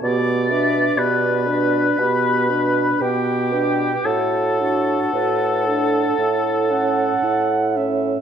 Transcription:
<<
  \new Staff \with { instrumentName = "Flute" } { \time 4/4 \key g \lydian \tempo 4 = 58 r8 e''8 d''4 b''4 g''4 | fis''2.~ fis''8 r8 | }
  \new Staff \with { instrumentName = "Clarinet" } { \time 4/4 \key g \lydian g'8 b'8 g'8 b'8 g'8 b'8 g'8 b'8 | a'8 fis'8 b'8 a'4 fis''4 e''8 | }
  \new Staff \with { instrumentName = "Oboe" } { \time 4/4 \key g \lydian d''4 b'2 g'4 | a'2.~ a'8 r8 | }
  \new Staff \with { instrumentName = "French horn" } { \time 4/4 \key g \lydian b8 d'8 b8 d'8 b8 d'8 b8 d'8 | fis'8 d'8 fis'8 d'8 e'8 cis'8 e'8 cis'8 | }
  \new Staff \with { instrumentName = "Bassoon" } { \clef bass \time 4/4 \key g \lydian b,4 b,4 b,4 b,4 | a,4 a,4 a,4 a,4 | }
>>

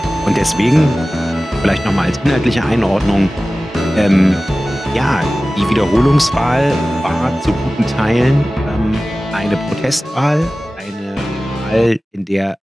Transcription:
<<
  \new Staff \with { instrumentName = "Harmonica" } { \time 4/4 \key a \major \tempo 4 = 81 a''4~ a''16 fis''8 e''16 e''4 r4 | r4 e''16 fis''16 e''16 fis''16 a''16 fis''16 a''16 b''16 a''16 b''16 cis'''16 b''16 | cis'''8 a''2 r4. | \tuplet 3/2 { r4 e''8~ } e''8 cis''4 r4. | }
  \new Staff \with { instrumentName = "Tonewheel organ" } { \time 4/4 \key a \major <a cis' e'>1 | <a cis' e'>1 | \tuplet 3/2 { <bes d' f'>8 <a cis' e'>4~ } <a cis' e'>2. | <a' e''>1 | }
  \new Staff \with { instrumentName = "Overdriven electric guitar" } { \clef bass \time 4/4 \key a \major r1 | r1 | r1 | <a, a>4 r2 <c c'>4 | }
  \new Staff \with { instrumentName = "Picked electric bass" } { \clef bass \time 4/4 \key a \major a,,8 a,,8 e,8 e,8 cis,8 cis,8 cis,8 cis,8 | a,,8 a,,8 e,8 e,8 cis,8 cis,8 cis,8 cis,8 | a,,8 a,,8 e,8 e,8 cis,8 cis,8 cis,8 cis,8 | a,,4 r2 c,4 | }
  \new DrumStaff \with { instrumentName = "Drums" } \drummode { \time 4/4 <bd cymr>8 <bd cymr>8 <cymr sn>8 cymr8 <bd cymr>8 cymr8 <cymr sn>8 cymr16 sn16 | <bd cymr>8 <bd cymr>8 <cymr sn>8 cymr8 <bd cymr>8 cymr8 <cymr sn>8 cymr16 sn16 | <bd cymr>8 <bd cymr>8 <cymr sn>8 cymr8 <bd cymr>8 cymr8 sn8 toml16 tomfh16 | <hh bd>8 hh8 <hh sn>8 hh8 <hh bd>8 hh8 <hh sn>8 hh8 | }
>>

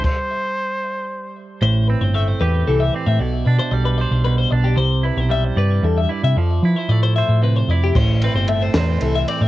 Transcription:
<<
  \new Staff \with { instrumentName = "Clean electric guitar" } { \time 6/8 \key c \major \tempo 4. = 76 r2. | c''8 b'16 c''16 e''16 c''16 b'8 a'16 e''16 d''16 e''16 | d''8 b'16 c''16 d''16 b'16 d''8 b'16 c''16 d''16 g'16 | c''8 b'16 c''16 e''16 c''16 b'8 a'16 e''16 d''16 e''16 |
d''8 b'16 c''16 d''16 c''16 e''8 b'16 c''16 d''16 g'16 | c''8 b'16 c''16 e''16 c''16 b'8 a'16 e''16 d''16 e''16 | }
  \new Staff \with { instrumentName = "Trumpet" } { \time 6/8 \key c \major c''2~ c''8 r8 | r2. | r2. | r2. |
r2. | r2. | }
  \new Staff \with { instrumentName = "Clean electric guitar" } { \time 6/8 \key c \major << { r2. | r8 c'4 g'4 c'8 | r8 d'4 c''4 d'8 | r8 e'4 d''4 e'8 |
r8 e'4 c''4 e'8 | r8 c'4 c''4 c'8 | } \\ { g2. | a,4 a4 e4 | b,4 g4 b,4 | c4 g4 g,4 |
f4 a4 c4 | a,4 a4 e4 | } >> }
  \new Staff \with { instrumentName = "Picked electric bass" } { \clef bass \time 6/8 \key c \major r2. | a,,8. g,,8. e,8 c,8 r16 a,16 | b,,8 b,16 r16 b,,8. b,,8. b,,8 | c,8. b,,8. g,8 e,8 r16 c16 |
f,8 f16 r16 a,8. a,8. f,8 | a,,8. g,,8. e,8 c,8 r16 a,16 | }
  \new DrumStaff \with { instrumentName = "Drums" } \drummode { \time 6/8 <cymc bd>4. r4. | r4. r4. | r4. r4. | r4. r4. |
r4. r4. | <cymc bd>8 cymr8 cymr8 <cymr sn>8 cymr8 cymr8 | }
>>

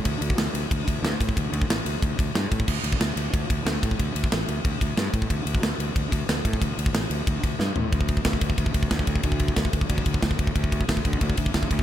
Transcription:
<<
  \new Staff \with { instrumentName = "Fingered electric bass" } { \clef bass \time 4/4 \key c \dorian \tempo 4 = 183 d,8 d,8 d,8 d,8 d,8 d,8 d,8 a,8 | d,8 d,8 a,,8 d,8 d,8 d,8 g,8 a,8 | d,8 d,8 d,8 d,8 d,8 d,8 d,8 a,8 | d,8 d,8 a,,8 d,8 d,8 d,8 g,8 a,8 |
d,8 d,8 d,8 d,8 d,8 d,8 d,8 a,8 | d,8 d,8 a,,8 d,8 d,8 d,8 g,8 a,8 | d,4 d,8 d,8 d,8 d,8 d,8 d,8 | d,4 d,8 d,8 d,8 d,8 d,8 d,8 |
d,4 d,8 d,8 d,8 d,8 d,8 d,8 | }
  \new DrumStaff \with { instrumentName = "Drums" } \drummode { \time 4/4 <bd cymr>8 cymr16 bd16 <cymr sn>8 cymr8 <bd cymr>8 <bd cymr>8 <cymr sn>8 <bd cymr>16 bd16 | <bd cymr>8 cymr16 bd16 <cymr sn>8 cymr8 <bd cymr>8 <bd cymr>8 <cymr sn>8 <bd cymr>16 bd16 | <cymc bd>8 cymr16 bd16 <cymr sn>8 cymr8 <bd cymr>8 <bd cymr>8 <cymr sn>8 <bd cymr>16 bd16 | <bd cymr>8 cymr16 bd16 <cymr sn>8 cymr8 <bd cymr>8 <bd cymr>8 <cymr sn>8 <bd cymr>16 bd16 |
<bd cymr>8 cymr16 bd16 <cymr sn>8 cymr8 <bd cymr>8 <bd cymr>8 <cymr sn>8 <bd cymr>16 bd16 | <bd cymr>8 cymr16 bd16 <cymr sn>8 cymr8 <bd cymr>8 <bd cymr>8 sn8 tomfh8 | <bd cymr>16 bd16 <bd cymr>16 bd16 <bd cymr sn>16 bd16 <bd cymr>16 bd16 <bd cymr>16 bd16 <bd cymr>16 bd16 <bd cymr sn>16 bd16 <bd cymr>16 bd16 | <bd cymr>16 bd16 <bd cymr>16 bd16 <bd cymr sn>16 bd16 <bd cymr>16 bd16 <bd cymr>16 bd16 <bd cymr>16 bd16 <bd cymr sn>16 bd16 <bd cymr>16 bd16 |
<bd cymr>16 bd16 <bd cymr>16 bd16 <bd cymr sn>16 bd16 <bd cymr>16 bd16 <bd cymr>16 bd16 <bd cymr>16 bd16 <bd cymr sn>16 bd16 <bd cymr>16 bd16 | }
>>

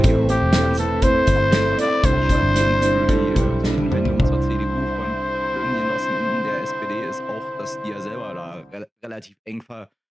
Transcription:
<<
  \new Staff \with { instrumentName = "Trumpet" } { \time 4/4 \key c \major \tempo 4 = 105 r8 g'4 a'8 c''4. d''8 | c''2. r4 | c''1~ | c''1 | }
  \new Staff \with { instrumentName = "Upright piano" } { \time 4/4 \key c \major <a c' e' c''>8 <a c' e' c''>8 <a c' e' c''>8 <a c' e' b'>8 <a c' e' c''>8 <a c' e'>8 <a c' e' a'>8 <a c' e' d''>8 | <g d' e' c''>8 <g d' e' d''>8 <g d' e' c''>8 <g d' e' c''>8 <g d' e' a'>8 <g d' e' g'>8 <g d' e' a'>8 <g d' e' c''>8 | <g d' e' c''>1~ | <g d' e' c''>1 | }
  \new Staff \with { instrumentName = "Upright piano" } { \clef bass \time 4/4 \key c \major a,4. r2 r8 | c4. r2 r8 | c,1~ | c,1 | }
  \new Staff \with { instrumentName = "String section" } { \time 4/4 \key c \major << { e'1~ | e'1 | <d c' e'>1~ | <d c' e'>1 | } \\ { <c a>1 | <d c'>1 | r1 | r1 | } >> }
  \new Staff \with { instrumentName = "Picked electric bass" } { \clef bass \time 4/4 \key c \major a,,8. e,,4.~ e,,16 g,,4 r8 | c,8. g,,4.~ g,,16 b,,4 r8 | c,1~ | c,1 | }
  \new DrumStaff \with { instrumentName = "Drums" } \drummode { \time 4/4 <hh bd>8 hh8 <hh sn>8 hh8 <hh bd>8 <hh bd>8 <hh sn>8 hh8 | <hh bd>8 <hh bd>8 hh8 hh8 <hh bd>8 <hh bd>8 sn16 tommh16 toml16 tomfh16 | <bd tomfh>4 r4 r4 r4 | r4 r4 r4 r4 | }
>>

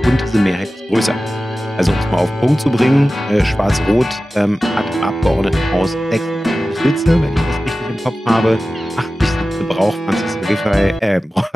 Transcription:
<<
  \new Staff \with { instrumentName = "Electric slide guitar" } { \time 12/8 \key e \mixolydian \tempo 4. = 65 g'2~ g'8 r2. r8 | r4. d'8 e'8 g'8 b'4. g'8 e'8 gis'8~ | gis'2~ gis'8 r2 b'8 d''8 e''8 | }
  \new Staff \with { instrumentName = "Tonewheel organ" } { \time 12/8 \key e \mixolydian <b g' cis''>1. | <gis d'' fis''>1. | <gis d' fis'>1. | }
  \new Staff \with { instrumentName = "Clean electric guitar" } { \time 12/8 \key e \mixolydian <a, g b cis'>8 <g b cis'>8 r8 <g b cis'>8 r4 <a, g b cis'>8 r4 <g b cis'>8 <a, g b cis'>8 r8 | <e gis d' fis'>8 <gis d' fis'>8 r8 <gis d' fis'>8 r4 <e gis d' fis'>8 r4 <gis d' fis'>8 <e gis d' fis'>8 r8 | <e gis d' fis'>8 <gis d' fis'>8 r8 <gis d' fis'>8 r4 <e gis d' fis'>8 r4 <gis d' fis'>8 <e gis d' fis'>8 r8 | }
  \new Staff \with { instrumentName = "Baritone saxophone" } { \clef bass \time 12/8 \key e \mixolydian a,8 r4 a,4. a,4. a,8 r8 a,8 | e,8 r4 e,4. e4. e8 r8 e,8 | e,8 r4 e,4. e4. e8 r8 e8 | }
  \new DrumStaff \with { instrumentName = "Drums" } \drummode { \time 12/8 <hh bd>8 hh8 hh8 <hh sn>8 hh8 hh8 <hh bd>8 hh8 hh8 <hh sn>8 hh8 <hh bd>8 | <hh bd>8 hh8 hh8 <hh sn>8 hh8 <hh bd>8 <hh bd>8 hh8 hh8 <hh sn>8 hh8 <hh bd>8 | <hh bd>8 hh8 hh8 <hh sn>8 hh8 hh8 <hh bd>8 hh8 hh8 <hh sn>8 hh8 <hh bd>8 | }
>>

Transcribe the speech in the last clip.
und diese Mehrheit ist größer. Also um es mal auf den Punkt zu bringen, äh, Schwarz-Rot ähm, hat im Abgeordnetenhaus 86 Sitze, wenn ich das richtig im Kopf habe. 80 Sitze braucht Franziska Giffey, äh,